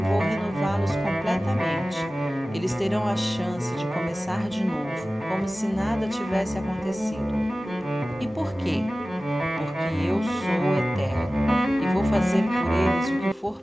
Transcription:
cello
0.01 G2
0.20 E3
0.38 F#3
0.55 D3
0.71 G2
0.90 D3
1.06 E3
1.24 F#3
1.41 G#2
1.60 E3
1.78 F#3
1.95 E3
2.11 D3
2.29 C#3
2.48 A2
2.66 B2
2.85 A2
3.57 B2
3.75 D3
3.94 E3
4.12 F#3
4.29 A2
4.52 A3
4.68 B3
4.87 E3
5.04 A2
5.22 E3
5.40 G3
5.57 A3
5.75 D2
5.95 A3
6.12 B3
6.30 F#3
6.46 D2
6.64 F#3
6.82 G3
6.97 A3
7.15 D2
7.33 A3
7.49 B3
7.67 F#3
7.84 D3
8.02 B2
8.20 A2
8.36 G2
8.55 F#2
8.73 A3
8.90 B3
9.08 F#3
9.23 D3
9.40 E3
9.57 D3
9.76 E3
9.94 F#2
10.10 A3
10.27 B3
10.43 F#3
10.61 D3
10.77 B2
10.95 G2
11.12 E2
11.30 D2
11.48 B3
11.64 C#4
11.82 F#3
11.98 D2
12.15 F#3
12.33 A3
12.49 B3
12.67 E2
12.86 B3
13.05 C#4
13.22 G3

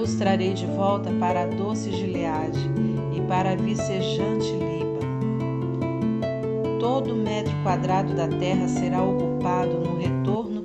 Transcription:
nylon-string guitar
0.04 A2
0.26 A3
0.47 C#4
0.67 D4
0.89 C#4
1.09 A3
1.30 C#5
1.51 A4
1.72 C#4
1.93 A4
2.14 C#4
2.35 A4
2.55 C#3
2.76 A3
2.97 E4
3.17 F#4
3.37 E4
3.58 A3
3.79 E5
3.99 A4
4.19 E4
4.40 A4
4.61 E4
4.80 A4
5.01 C3
5.21 A3
5.40 E4
5.61 F4
5.81 E4
6.01 A3
6.22 E5
6.43 A4
6.64 E4
6.84 A4
7.05 E4
7.26 A4
7.46 D3
7.68 B3
7.88 F4
8.10 G4
8.31 F4
8.53 B3
8.76 F5
8.98 B4
9.19 F4
9.41 B4
9.63 F4
9.85 B4
10.05 C3
10.27 A3

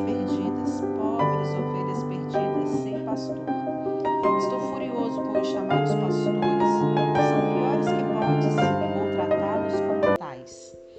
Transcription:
upright piano
Already playing: G2 D4 B4 G5
0.09 B3
0.28 D4
0.45 B3
0.64 D4
0.82 G4
1.01 D4
1.19 D3 D5 B5
1.58 B3
1.95 B3
2.34 G4 D#5 G5
2.54 D4
2.73 C3
2.93 D#4
3.11 C4
3.29 D#4
3.48 C4 G5
3.67 D#4
3.86 G4
4.04 D#4 A#5
4.23 G3 D#5 C6
4.43 D#4
4.62 C4
4.80 D#4
4.98 C4
5.18 D#4
5.35 G4 D#5
5.54 D#4
5.70 D3 G#4 F5
5.90 G#3
6.08 F4
6.26 G#3
6.42 F4 G#5
6.60 G#3 A#5
6.81 D3
6.97 G#3 G#5
7.15 D3 D5 G5
7.36 G#3
7.55 F4
7.73 G#3
7.87 F5
7.91 F4
8.10 G#3
8.22 G5
8.27 D3
8.44 G#3
8.58 C5 F5
8.62 G2
8.81 D#4
8.99 G3
9.17 D#4
9.31 D#5
9.36 G3
9.54 D#4
9.73 G4
9.90 D#4
10.03 B4 D5
10.08 G2

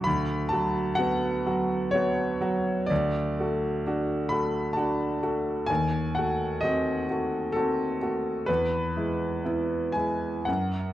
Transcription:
grand piano
0.04 D2 B5
0.49 F#3 F#4 A5
0.95 B3 F#4 F#5
1.46 F#3 F#4
1.91 B3 F#4 C#5
2.41 F#3 F#4
2.86 D2 D5
3.39 A3 F#4
3.87 D4 F#4
4.29 A3 F#4 B5
4.73 D4 F#4 A5
5.23 A3 F#4
5.66 D#2 G#5
6.15 A3 F#4 F#5
6.61 C4 F#4 D#5
7.10 A3 F#4
7.52 C4 F#4 A4
8.02 A3 F#4
8.46 E2 B4
8.96 G#3 E4
9.45 B3 E4
9.92 G#3 E4 G#5
10.45 F#2 F#5

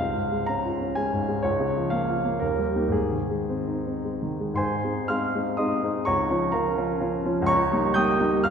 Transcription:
grand piano
Already playing: F5
0.00 C#2
0.15 G#2
0.32 G#3
0.46 C#4 A#5
0.65 F4
0.81 C#4
0.95 G#3 G#5
1.13 G#2
1.28 G#3
1.43 C#2 C#5
1.60 C#3
1.77 F3
1.90 A#3 F5
2.09 F4
2.25 A#3
2.40 D#2 A#4
2.58 G3
2.75 A#3 D#4
2.88 G#2
2.92 G#4
3.13 D#3
3.31 G#3
3.49 C4
3.68 D#4
3.87 C4
4.05 G#3
4.23 D#3
4.40 G#3
4.54 G#2 C5 G#5 C6
4.84 G#3 C4 D#4
5.08 G#3 C4 D#4 F5 C6 F6
5.35 G#3 C4 D#4
5.57 G#3 C4 D#4 D#5 C6 D#6
5.83 G#3 C4 D#4
6.05 C#2 C#5 A#5 C#6
6.30 F3 C#4 F4
6.52 F3 C#4 F4 A#4 F5 A#5
6.77 F3 C#4 F4
7.00 F3 C#4 F4
7.25 F3 C#4 F4
7.42 C#2
7.46 C#5 A#5 C#6
7.72 G3 A#3 D#4
7.94 G3 A#3 D#4 G5 D#6 G6
8.20 G3 A#3 D#4
8.43 C2 F5 F6

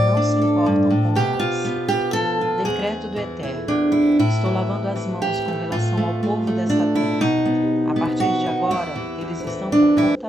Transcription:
steel-string acoustic guitar
Already playing: A2 D5
0.17 D4
0.42 A4
0.66 G2
0.90 A2
1.15 B2 G4
1.40 F4
1.65 B3
1.88 G4
2.13 F3 A4
2.41 F4
2.65 E2 G#4
3.16 E3
3.43 E4
3.68 E2 D4
3.92 E4
4.19 A2 E4
4.46 E3
4.96 E3
5.22 G4
5.48 A3
5.72 A2 F4
5.97 A3
6.23 A3
6.47 A3
6.70 D4
6.95 E4
7.21 B2 D#4
7.46 B3
7.96 B3
8.20 F#4
8.46 D#4
8.71 E2 E4
8.96 E3
9.21 E2
9.47 E3
9.72 D4
9.97 E3 E4

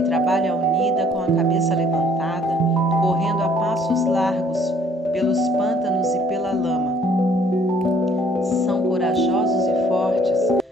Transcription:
steel tongue drum
Already playing: B3 D5
0.15 F#5
0.30 D5
0.63 F#5
0.80 B4
0.96 E5
1.28 E3 E4
1.45 F#5
1.77 E5
1.93 G5
2.43 G5
2.60 E3
2.76 B5
2.92 G5
3.25 B5
3.41 E5
3.56 A5
3.90 B3
4.07 C#5
4.55 D5
5.05 D5
5.22 B3
5.38 F#5
5.54 D5
5.87 F#5
6.04 B4
6.20 E5
6.53 B3
6.70 F#5
7.03 F#3 G5
7.19 B4
7.52 F#4
7.69 A5
7.85 B3 D5
8.02 B4
8.18 G5
8.35 B4 E5
8.51 B3 B4
8.68 C#5
8.85 F#4
9.02 F#5
9.17 B3 E4
9.35 F#5
9.43 E5
9.50 D5
9.59 C#5
9.68 B4 D5
9.76 E5
9.84 D5
9.92 C#5
10.01 B4
10.09 C#5
10.17 B4 D5
10.26 C#5
10.34 B4
10.42 A4
10.49 B3 G4 G5

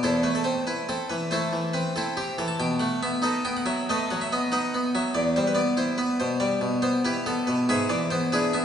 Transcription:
harpsichord
0.03 E2 E4 A4 C5
0.23 A3 B4
0.35 A4
0.44 C4 C5
0.67 E4 B4
0.89 C4 A4
1.10 E3 B4
1.31 A3 E4 A4 C5
1.53 E3
1.73 C4 B4
1.96 C4 E4 A4
2.17 C4 G4
2.38 E3 A4
2.48 A5
2.60 B2 G5
2.80 A3 F#5
3.03 B3 E5
3.22 D#4 A4 B4 D#5
3.45 B3 G5
3.57 F#5
3.66 F#3 E5
3.89 A3 A4 B4 D#5
4.11 F#3 F#5
4.21 E5
4.33 B3 D#5
4.52 D#4 B4 D#5 F#5
4.74 B3
4.95 F#3 E5
5.14 E2 D5
5.36 G3 C5
5.47 B4
5.55 B3 D5
5.77 E4 C5
5.98 B3 B4
6.20 B2 C5
6.40 G3 D5
6.61 B2
6.82 B3 C5
7.05 E4 G4 B4
7.26 B3 A4
7.47 B2 B4
7.69 G#2 G#4 B4 E5
7.89 E3 D5
8.11 B3 C5
8.32 D4 E4 G#4 B4
8.53 B3 E5

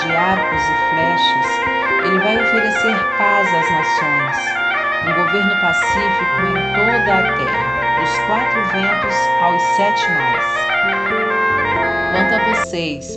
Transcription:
bagpipes
Already playing: A#2
0.01 G5
0.10 F5
0.18 D#5
0.37 A#4
0.43 C5
0.52 A#4
1.45 A#4 C5
1.63 C5
1.67 A#4
1.82 C5 D5
1.99 D5 F5
2.17 A5
2.21 G5
2.35 A5
2.40 F5
2.57 G#5
2.76 F5
2.89 G5
2.93 D5
3.03 D5
3.12 C5
3.46 A#4
3.62 C5
3.66 A#4
3.79 A#4 C5
3.98 C5 D5
4.20 D5
4.28 G#5 A#5
4.38 G5
4.47 G5 A5
4.56 F5
4.71 D5 G5
4.76 D#5
4.83 D5
4.92 D#5
5.07 D5 F5
5.28 F5
5.83 A#4
5.97 C5
6.01 A#4
6.20 C5
6.39 D5
6.56 G5
6.75 F5
6.89 G#5 A#5
7.06 A#5
7.10 F5
7.25 D5 G5
7.48 C5
7.54 A#4
7.61 C5
7.83 A#4
7.98 A#4 C5
8.15 C5
8.19 A#4
8.37 C5
8.41 A#4
8.46 C5
8.55 D5
8.70 G5 A5
8.84 F5
8.92 D#5
9.02 C5
9.10 A#4
10.02 G#4
10.20 A#4
10.34 D5 F5
10.56 D#5
10.70 G5
10.74 F5
10.89 C5 G5
11.06 F5
11.10 D5
11.18 F5
11.22 D5
11.30 C5
11.58 C5 D5
11.65 A#4
11.72 C5
11.76 A#4
11.83 G#4
12.15 G#4 A#4
12.38 A#4
12.53 F5
12.57 D5

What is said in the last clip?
de arcos e flechas. Ele vai oferecer paz às nações, um governo pacífico em toda a terra, dos quatro ventos aos sete mares. Quanto a vocês,